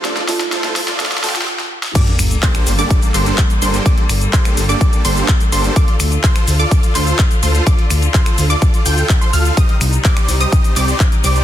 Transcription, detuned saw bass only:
\new Staff \with { instrumentName = "Detuned saw bass" } { \clef bass \time 4/4 \key g \minor \tempo 4 = 126 r1 | r8 g,,8 r8 g,,8 r8 g,,8 r8 g,,8 | r8 g,,8 r8 g,,8 r8 g,,8 r8 g,,8 | r8 d,8 r8 d,8 r8 d,8 r8 d,8 |
r8 d,8 r8 d,8 r8 d,8 r8 d,8 | r8 c,8 r8 c,8 r8 c,8 r8 c,8 | }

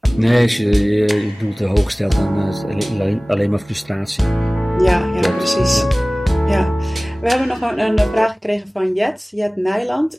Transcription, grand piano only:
\new Staff \with { instrumentName = "Grand piano" } { \time 6/8 \key a \major \tempo 4. = 58 <a, gis b cis' e'>2. | <d, e fis a cis' e'>2. | <a b cis' e'>4~ <a b cis' e'>16 r16 <gis b cis' e'>4~ <gis b cis' e'>16 r16 | <fis a cis' e'>4~ <fis a cis' e'>16 r4 <e' a'>16 <fis' b'>16 <gis' cis''>16 | }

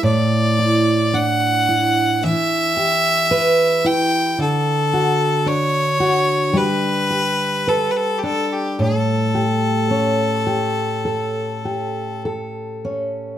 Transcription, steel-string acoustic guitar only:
\new Staff \with { instrumentName = "Steel-string acoustic guitar" } { \time 4/4 \key a \mixolydian \tempo 4 = 54 a,8 e'8 d'8 e'8 e8 g'8 b'8 e'8 | d8 fis'8 d'8 fis'8 g8 g'8 b'8 d'8 | a,8 g'8 cis'8 g'8 a'8 g'8 a'8 cis'8 | }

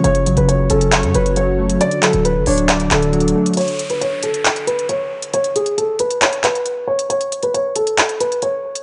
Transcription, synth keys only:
\new Staff \with { instrumentName = "Synth keys" } { \clef bass \time 4/4 \key d \lydian \tempo 4 = 136 cis8 fis4 cis'8 cis''8 cis8 fis8 a8 | d8 fis4 d'8 d''8 d8 fis8 a8 | r1 | r1 |
r1 | }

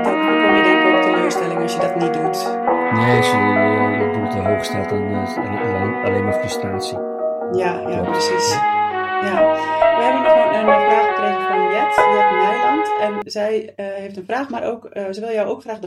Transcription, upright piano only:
<<
  \new Staff \with { instrumentName = "Upright piano" } { \time 6/8 \key gis \minor \tempo 4. = 46 r2. | r2. | r2. | r4. dis''8 e''8 dis''8 |
cis''4. b'4. | }
  \new Staff \with { instrumentName = "Upright piano" } { \time 6/8 \key gis \minor fis,16 ais16 fis'16 ais16 cis''16 ais16 fis'16 ais16 cis''16 ais16 fis'16 ais16 | e,16 b16 gis'16 b16 e''16 b16 gis'16 b16 e''16 b16 gis'16 b16 | b,,16 ais'16 fis'16 ais'16 dis''16 ais16 fis'16 ais16 dis''16 ais16 fis'16 ais16 | gis,4. dis4.~ |
dis2. | }
>>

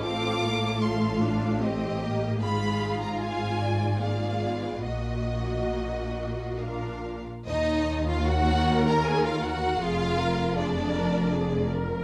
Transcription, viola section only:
\new Staff \with { instrumentName = "Viola section" } { \time 3/4 \key ees \minor \tempo 4 = 76 << { f'4 f'4 g'4 | aes'4 f'4 f'4 | ges'2 f'8. r16 | r4 bes'2 |
aes'8 bes'8 aes'8 bes'8 aes'8 bes'8 | } \\ { c'8 bes8 a8 d'8 c'8 bes8 | aes4 aes4 bes8 ces'8 | bes2 d'8. r16 | r2. |
r2. | } >> }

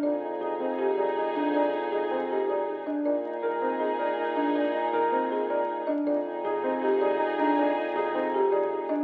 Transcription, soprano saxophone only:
\new Staff \with { instrumentName = "Soprano saxophone" } { \time 4/4 \key f \dorian \tempo 4 = 159 ees'8 ees'8 ees'8 ees'8 ees'8 ees'8 ees'8 ees'8 | ees'8 ees'8 ees'8 ees'8 ees'8 ees'8 ees'8 r8 | ees'8 ees'8 ees'8 ees'8 ees'8 ees'8 ees'8 ees'8 | ees'8 ees'8 ees'8 ees'8 ees'8 ees'8 ees'8 r8 |
ees'8 ees'8 ees'8 ees'8 ees'8 ees'8 ees'8 ees'8 | ees'8 ees'8 ees'8 ees'8 ees'8 ees'8 ees'8 r8 | }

